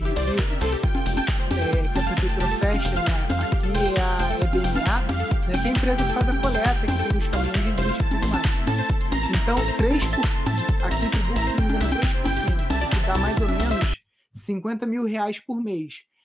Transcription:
Already playing: C3 C4 D4 E4 G4
0.05 G4, closed hi-hat
0.16 C2 C5 D5, open hi-hat, ride
0.27 C5, closed hi-hat
0.39 E4 A#4, kick, clap, closed hi-hat, ride
0.50 E5, closed hi-hat
0.61 C2 A4 C5, open hi-hat, ride
0.72 G4, closed hi-hat
0.83 G3 A3 F4 G5, kick, closed hi-hat, ride
0.95 F4, closed hi-hat, high conga
1.06 F1 G5, open hi-hat, ride
1.17 G5 A5, closed hi-hat, high conga
1.28 kick, clap, closed hi-hat, ride
1.39 C5, closed hi-hat
1.51 F2 G4 G5, open hi-hat, ride, high conga
1.62 A4, closed hi-hat
1.73 G4, kick, closed hi-hat, ride
1.84 G5, closed hi-hat
1.95 F1 G5 A5, open hi-hat, ride, high conga
2.07 F5, closed hi-hat
2.18 C5 A5, kick, clap, closed hi-hat, ride
2.29 G5, closed hi-hat
2.40 F1 G4 A5, open hi-hat, ride
2.51 A4, closed hi-hat
2.63 G4 F5, kick, closed hi-hat, ride
2.74 G5, closed hi-hat, high conga
2.85 F1 G5, open hi-hat, ride
2.96 C5 F5, closed hi-hat
3.07 G4, kick, clap, closed hi-hat, ride
3.18 G5, closed hi-hat
3.30 F2 C5 F5, open hi-hat, ride, high conga
3.41 A4, closed hi-hat
3.52 G4, kick, closed hi-hat, ride
3.63 A4, closed hi-hat
3.74 F1 C5 G5, open hi-hat, ride
3.86 C5, closed hi-hat
3.97 G4 G5, kick, clap, closed hi-hat
4.08 G5, closed hi-hat
4.19 F1 C5 G5, open hi-hat, ride
4.30 A4, closed hi-hat
4.42 E4 F4 F5, kick, closed hi-hat, ride
4.53 F4, closed hi-hat, high conga
4.64 F1 G5, open hi-hat, ride
4.75 F5 A5, closed hi-hat, high conga
4.87 kick, clap, closed hi-hat, ride
4.98 C5, closed hi-hat
5.09 F2 G4 F5, open hi-hat, ride, high conga
5.20 A4, closed hi-hat
5.31 G4, kick, closed hi-hat, ride
5.42 G5, closed hi-hat
5.54 F1 G5, open hi-hat, ride, high conga
5.65 F5, closed hi-hat
5.76 C5 G5, kick, clap, closed hi-hat, ride
5.87 G5, closed hi-hat
5.98 F1 G4 G5, open hi-hat, ride
6.09 A4, closed hi-hat
6.21 G4 G5, kick, closed hi-hat, ride
6.32 G5, closed hi-hat, high conga
6.43 F1 G5, open hi-hat, ride
6.54 C5 G5, closed hi-hat
6.66 G4, kick, clap, closed hi-hat, ride
6.77 G5, closed hi-hat
6.88 F2 C5 G5, open hi-hat, ride, high conga
6.99 A4, closed hi-hat
7.10 G4, kick, closed hi-hat, ride
7.22 A4, closed hi-hat
7.33 C2 C5 F5, open hi-hat, ride
7.44 A5, closed hi-hat
7.55 F4 E5, kick, clap, closed hi-hat, ride
7.66 C5, closed hi-hat
7.78 F1 F4 C5, open hi-hat, ride
7.89 F5, closed hi-hat
8.00 C4 E4 A5, kick, closed hi-hat, ride
8.11 E4, closed hi-hat, high conga
8.22 A1 C6, open hi-hat, ride
8.33 A5 E6, closed hi-hat, high conga
8.45 E6, kick, clap, closed hi-hat
8.56 E5, closed hi-hat
8.67 A2 A4 A5, open hi-hat, ride, high conga
8.78 C5, closed hi-hat
8.90 A4, kick, closed hi-hat, ride
9.01 C6, closed hi-hat
9.12 A1 A#5 C6, open hi-hat, ride, high conga
9.23 A5, closed hi-hat
9.34 E5 A#5, kick, clap, closed hi-hat, ride
9.46 C6, closed hi-hat
9.57 A1 A4 A#5, open hi-hat, ride
9.68 C5, closed hi-hat
9.79 A4 A5, kick, closed hi-hat, ride
9.90 E4, closed hi-hat, high conga
10.01 A1 C6, open hi-hat, ride
10.13 E5 A5, closed hi-hat
10.24 A4, kick, clap, closed hi-hat, ride
10.35 C6, closed hi-hat
10.46 A2 E5 A5, open hi-hat, ride, high conga
10.57 C5, closed hi-hat
10.69 A4, kick, closed hi-hat, ride
10.80 C5, closed hi-hat
10.91 A1 E5 A#5, open hi-hat, ride
11.02 E5, closed hi-hat
11.13 A4 A#5, kick, clap, closed hi-hat, ride
11.25 C6, closed hi-hat
11.36 A1 E5 A#5, open hi-hat, ride
11.47 C5, closed hi-hat
11.58 C3 D4 G4 G5, kick, closed hi-hat, ride
11.69 D4, closed hi-hat, high conga
11.80 C2 E5, open hi-hat, ride
11.92 G5, closed hi-hat, high conga
12.03 kick, clap, closed hi-hat, ride
12.14 C5, closed hi-hat
12.25 G1 E4 G5, open hi-hat, ride, high conga
12.37 G4, closed hi-hat
12.48 E4, kick, closed hi-hat, ride
12.59 E5, closed hi-hat
12.70 C2 E5 A5, open hi-hat, ride, high conga
12.81 D5, closed hi-hat
12.92 C5 A5, kick, clap, closed hi-hat, ride
13.04 E5, closed hi-hat
13.15 C2 E4 A5, open hi-hat, ride
13.26 G4, closed hi-hat
13.37 E4 E5, kick, closed hi-hat, ride
13.48 D4, closed hi-hat, high conga
13.60 C2 E5, open hi-hat, ride
13.71 C5 E5, closed hi-hat
13.82 E4, kick, clap, closed hi-hat, ride

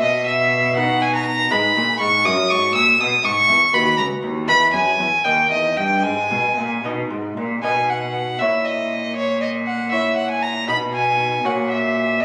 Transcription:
0.02 B2 D#5
0.26 E5
0.77 B3 D#4 F#4 F#5
1.02 G#5
1.16 A#5
1.26 A#5
1.51 G#2 G#3 B3 D#4 G#4 B5
1.76 A#2
2.00 G#2 C#6
2.24 F#2 A#3 F#4 C#5 D#6
2.50 G#2 C#6
2.74 A#2 E6
2.99 B2 D#6
3.23 G#2 C#6
3.47 E2
3.73 D#2 B3 F#4 B4 B5
3.98 C#2 A#5
4.23 D#2
4.48 E2 G#3 G#4 B4 B5
4.73 F#2 G#5
4.98 E2
5.24 D#2 A#3 D#4 D#5 G5
5.50 E2 D#5
5.76 G2 G5
6.03 G#2 G#3 G#5
6.30 B2
6.57 A#2
6.84 B2 B3 D#4 D#5
7.10 G#2
7.37 A#2
7.63 B2 B3 D#4 D#5 G#5
7.90 F#5
8.38 A#2 E4 C#5 E5
8.65 D#5
9.16 C#5
9.42 D#5
9.67 F#5
9.92 E4 C#5 E5
10.17 F#5
10.30 G#5
10.42 A#5
10.67 B2 D#4 D#5 B5
10.94 G#5
11.44 A#2 F#4 C#5 F#5
11.70 E5
12.20 B2 D#5

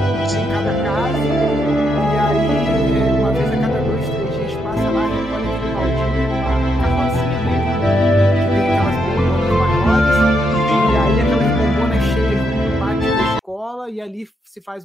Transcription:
Already playing: G2 E3 G3 B3 E4 G4 B4 E5 G5
0.13 G1 G2 D4 B4 E5 G5
0.30 G1 G2 E4 B4 E5 G5
0.47 G1 G2 G3 B4 E5 G5
0.64 D2 D3 C4 A4 D5 F5
0.80 A3
0.97 F4 A4
1.14 D4 G4
1.31 E4 A4
1.48 A3 D4
1.64 D3 D4 G#4 E5
1.83 B3
1.99 G#4
2.16 F4
2.32 E4 G#4
2.49 B3 D4
2.65 C2 C3 E4 A4
2.84 C4
3.00 A3 A4
3.17 G4
3.34 D2 D3 B3 B4 D5 F5
3.51 F4 B4
3.69 E1 E2 E3 C4 A4 C5 E5
3.87 E4
4.04 A4 E5
4.22 G4 C5
4.38 E3 G#4 B4
4.56 A2 E4 A4 E5
4.61 A3
4.66 E4
4.70 C5
4.74 A1 A2 C4 E4 A4 E5 A5
4.92 C4 E4 A4 E5 C6
5.08 A1 A2 C4 E4 A4 D5 E5 B5
5.26 C4 E4 A4 E5
5.42 A1 A2 C4 E4 A4 C5 E5 A5
5.60 C3 C4 E4 A4 E5
5.64 A3
5.69 E4
5.73 C2 E4 A4 C5
5.78 C3 C4 E5
5.94 C4 E4 A4 E5
6.11 C2 C3 C4 E4 A4 E5
6.28 C4 E4 A4 E5 G5
6.43 C2 C3 C4 E4 A4 C5 E5 A5
6.61 E2 C4 E4 A4 E5
6.65 B3
6.70 E4
6.75 B3 E4 B4
6.79 E1 E2 G4 E5 G5
6.96 B3 E4 G4 E5
7.12 E1 E2 B3 E4 G4 E5 A5
7.29 B3 E4 G4 E5
7.46 E1 E2 B3 E4 G4 A4 E5 G5
7.63 G2 B3 E4 G4 E5
7.67 B3
7.72 E4
7.76 B4 D5
7.80 G1 G2 B3 E4 G4 E5
7.97 B3 E4 G4 E5
8.14 G1 G2 B3 E4 G4 B4 E5
8.31 B3 E4 G4 E5
8.48 G1 G2 B3 E4 G4 B4 E5 G5
8.65 F2 B3 E4 G4 E5
8.69 C4 F4
8.78 A4 C5
8.82 F1 F2 A5
9.00 A3 F4 A4 C5
9.15 F1 F2 B4 D6
9.34 A3 F4 A4 C5
9.50 F1 F2 A4 C6
9.67 D3 A3 F4 A4 C5
9.71 C4
9.76 F4
9.80 D2 A4 D5
9.84 D2 A3 F4 A4 C5 F6
10.01 A3 F4 A4 C5
10.18 D2 D6
10.34 A3 F4 A4 C5
10.53 D2 F5 C6
10.70 C3 A3 F4 A4 C5
10.75 C4
10.79 E4
10.84 C2 A4 E5
10.88 C2 A5
11.04 D3 A3 E4 A4 C5
11.08 B3
11.13 F4
11.18 D2 B3 D4 F4 B4
11.22 D2 D5
11.38 D3 B3 D4 F4 B4 F5
11.43 B3
11.48 E4
11.53 D2 B3 E4 G#4
11.57 D2 E5
11.73 C3 B3 E4 G#4
11.80 C4
11.84 E4
11.89 C2 C4 E4 A4 E5
11.93 C5
12.10 C4 E4 A4
12.28 C2
12.47 D2 C4 E4 A4
12.65 C2 E2
12.83 D2 A2 C4 E4 A4
12.87 C4
12.92 E4
12.97 A4 C5
13.01 A1 A2 A3 C4 E4 A4 E5 A5
13.18 A1 A2 C4 E4 A4 E5 C6
13.36 A1 C4 E4 A4 E5

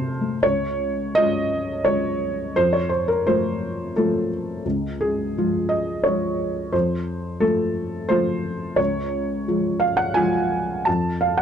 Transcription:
Already playing: F2 C3 A3 C4 F4 A4 C5 A5 C6 F6
0.21 A3
0.43 C#2 C#5
1.15 G#3 C#4 F4 D#5
1.85 G#3 C#4 F4 C#5
2.56 F2 C5
2.73 C#5
2.89 C5
3.08 A#4
3.27 F3 A3 F4 C5
3.96 F3 A3 F4 A4
4.65 C#2
5.01 G#4
5.37 F3 G#3 F4
5.69 D#5
6.04 F3 G#3 F4 C#5
6.72 F2 C5
7.40 F3 A3 F4 A4
8.09 F3 A3 F4 C5
8.76 C#2 C#5
9.48 F3 G#3 F4
9.80 F5
9.97 F#5
10.14 F3 G#3 F4 G#5
10.85 F2 A5
11.21 F5
11.38 F#5

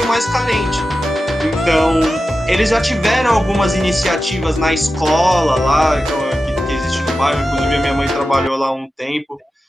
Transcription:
Already playing: G3 B3 D4 B4
0.01 A3 D4 G4, snare, clap, closed hi-hat, tambourine
0.07 B3
0.14 muted fingered electric bass stroke, closed hi-hat
0.26 A1, closed hi-hat, tambourine
0.51 B1 B3 D4 G4, kick, snare, closed hi-hat, tambourine
0.65 snare
0.78 snare, closed hi-hat
0.90 D2, snare
1.02 B3 D4 G4 D5, snare, clap, closed hi-hat, tambourine
1.16 snare
1.27 C2, snare, closed hi-hat, tambourine
1.40 G1, snare
1.52 A#1 F3 A#3 D4 F4 F5, kick, closed hi-hat, crash
1.78 kick, closed hi-hat, tambourine
1.90 A#1 E5
2.02 A#3 C4 F4 E5, snare, clap, closed hi-hat, tambourine
2.09 D4
2.16 muted fingered electric bass stroke, closed hi-hat
2.27 A#1, kick, closed hi-hat, tambourine
2.53 A#3 D4 F4 D5, kick, closed hi-hat, tambourine
2.79 D2, closed hi-hat, tambourine
2.92 snare
3.04 A#3 D4 F4 C5, snare, clap, closed hi-hat, tambourine
3.29 A1 D5, kick, closed hi-hat, tambourine
3.54 B1 G3 A3 B3 D4 G4, kick, closed hi-hat
3.61 B3
3.80 kick, closed hi-hat, tambourine
3.92 B1
4.04 B3 D4 F4, snare, clap, closed hi-hat, tambourine
4.11 G4
4.18 muted fingered electric bass stroke, closed hi-hat
4.29 B1, closed hi-hat, tambourine
4.43 kick
4.55 B3 D4 F#4, closed hi-hat, tambourine
4.62 G4
4.81 D2, closed hi-hat, tambourine
4.94 snare
5.05 B3 D4 G4 D5, snare, clap, closed hi-hat, tambourine
5.31 B1, closed hi-hat, tambourine
5.55 C2 C4 D#4 E4 G4 E5, kick, closed hi-hat, tambourine
5.62 E4
5.82 kick, closed hi-hat, tambourine
5.95 C2
6.06 C4 D4 A4 D5, snare, clap, closed hi-hat, tambourine
6.13 E4
6.20 muted fingered electric bass stroke, closed hi-hat
6.32 C2, kick, closed hi-hat, tambourine
6.57 C4 E4 F#4 C5, kick, closed hi-hat, tambourine
6.63 G4
6.83 E2, closed hi-hat, tambourine
6.95 snare
7.07 C4 E4 A4 E5, snare, clap, closed hi-hat, tambourine
7.32 G1 F5, kick, closed hi-hat, tambourine
7.57 F1 A3 C4 F4 G4, kick, closed hi-hat, tambourine
7.64 A4
7.71 closed hi-hat
7.83 kick, closed hi-hat, tambourine
7.96 F1
8.08 C4 F4 A4, snare, clap, closed hi-hat, tambourine
8.21 muted fingered electric bass stroke, closed hi-hat
8.33 F1 C4 F4 A4, closed hi-hat, tambourine

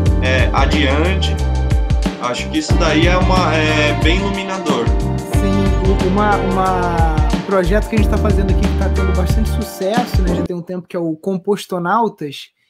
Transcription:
Already playing: F2 D#3 G3 A3 C4 D4 A4 D5 G5
0.06 kick, closed hi-hat, shaker
0.25 closed hi-hat
0.38 kick, closed hi-hat, shaker
0.57 D#2, kick, closed hi-hat
0.72 snare, closed hi-hat, shaker
0.90 closed hi-hat
1.05 closed hi-hat, shaker
1.23 closed hi-hat, shaker
1.38 C2, closed hi-hat, shaker
1.55 closed hi-hat
1.70 kick, closed hi-hat, shaker
1.90 kick, closed hi-hat
2.02 snare, closed hi-hat, shaker
2.24 closed hi-hat
2.36 C2, closed hi-hat, shaker
2.54 closed hi-hat, shaker
2.69 C2 D#3 F3 G3 A#3 F4 G4 D5 F5 A#5, kick, closed hi-hat, shaker
2.73 D4
2.89 closed hi-hat
3.02 kick, closed hi-hat, shaker
3.21 A#1 F4 F5, kick, closed hi-hat
3.36 snare, closed hi-hat, shaker
3.54 closed hi-hat
3.69 F4 G4 A#4, closed hi-hat, shaker
3.87 closed hi-hat, shaker
4.01 A#1, kick, closed hi-hat, shaker
4.19 closed hi-hat
4.34 closed hi-hat, shaker
4.54 closed hi-hat
4.66 C2 D#3 F3 G3 A#3 D4, snare, closed hi-hat, shaker
4.86 kick, closed hi-hat
5.00 C2, closed hi-hat, shaker
5.18 closed hi-hat, shaker
5.31 G1 A#2 F3 G3 A#3 D4 A#4 D5 A5, kick, closed hi-hat, shaker
5.36 D4
5.53 closed hi-hat
5.66 kick, closed hi-hat, shaker
5.85 F1 C4 C5, kick, snare, closed hi-hat
5.99 snare, closed hi-hat, shaker
6.18 closed hi-hat
6.31 D4 F4 A#4, closed hi-hat, shaker
6.51 closed hi-hat, shaker
6.65 F1 A#3 A#4, closed hi-hat, shaker
6.82 closed hi-hat
6.98 kick, closed hi-hat, shaker
7.16 A#3 A#4, kick, closed hi-hat
7.30 snare, closed hi-hat, shaker
7.51 closed hi-hat
7.64 G1, closed hi-hat, shaker
7.82 closed hi-hat, shaker
7.95 D#2 F3 G3 A#3 D#4 D5 G5, kick, closed hi-hat, shaker
8.00 D4
8.17 closed hi-hat
8.30 kick, closed hi-hat, shaker
8.49 D2, kick, closed hi-hat
8.63 snare, closed hi-hat, shaker
8.81 closed hi-hat
8.96 F4 G4 A#4, closed hi-hat, shaker
9.15 closed hi-hat, shaker
9.29 D2, kick, closed hi-hat, shaker
9.46 closed hi-hat
9.62 closed hi-hat, shaker
9.82 closed hi-hat
9.94 snare, closed hi-hat, shaker
10.14 kick, closed hi-hat
10.26 F2 D#3 G3 A3 C4 A4 G5, closed hi-hat, shaker
10.30 C#4
10.37 D4

